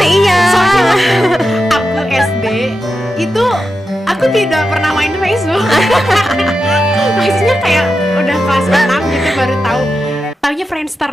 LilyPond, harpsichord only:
<<
  \new Staff \with { instrumentName = "Harpsichord" } { \time 3/4 \key g \mixolydian \tempo 4 = 87 r4 <d' d''>4 <d' d''>4 | r4 <d' c''>4 <d' b'>4 | r4 <e' c''>4 <a e' c''>4 | r4 <a d' d''>4 <a d' c''>4 |
\key d \mixolydian <a d' a'>4 <c' c''>4 <d' c''>4 | }
  \new Staff \with { instrumentName = "Harpsichord" } { \clef bass \time 3/4 \key g \mixolydian g,8 a,8 c8 b,8 a,8 f,8 | g,8 a,8 b,8 a,8 g,8 g8 | c8 g,8 e,8 g,8 a,8 g,8 | f,8 g,8 a,8 g,8 fis,8 fis8 |
\key d \mixolydian fis,8 fis8 e,8 g,8 d,8 d8 | }
>>